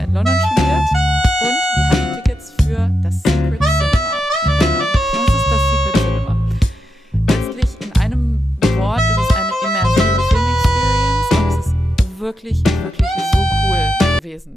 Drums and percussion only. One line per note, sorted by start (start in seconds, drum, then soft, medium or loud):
0.57 snare loud
0.57 closed hi-hat medium
1.24 kick loud
1.24 closed hi-hat medium
1.44 snare soft
1.92 snare loud
1.92 closed hi-hat medium
2.26 kick medium
2.59 kick loud
2.59 closed hi-hat medium
3.27 snare loud
3.27 closed hi-hat medium
3.93 kick loud
3.93 closed hi-hat medium
4.60 snare loud
4.60 closed hi-hat medium
4.94 kick medium
5.13 snare soft
5.28 kick loud
5.28 closed hi-hat medium
5.95 snare loud
5.95 closed hi-hat medium
6.62 kick loud
6.62 closed hi-hat medium
7.29 snare loud
7.29 closed hi-hat medium
7.62 kick medium
7.81 snare soft
7.95 kick medium
7.95 closed hi-hat medium
8.63 snare loud
8.63 closed hi-hat medium
9.30 kick loud
9.30 closed hi-hat medium
9.97 snare loud
9.97 closed hi-hat medium
10.31 kick medium
10.64 kick loud
10.64 closed hi-hat medium
11.31 snare loud
11.31 closed hi-hat medium
11.98 kick loud
11.98 closed hi-hat medium
12.66 snare loud
12.66 closed hi-hat medium
12.99 kick medium
13.17 snare soft
13.33 kick loud
13.33 closed hi-hat medium
14.00 snare loud
14.00 closed hi-hat medium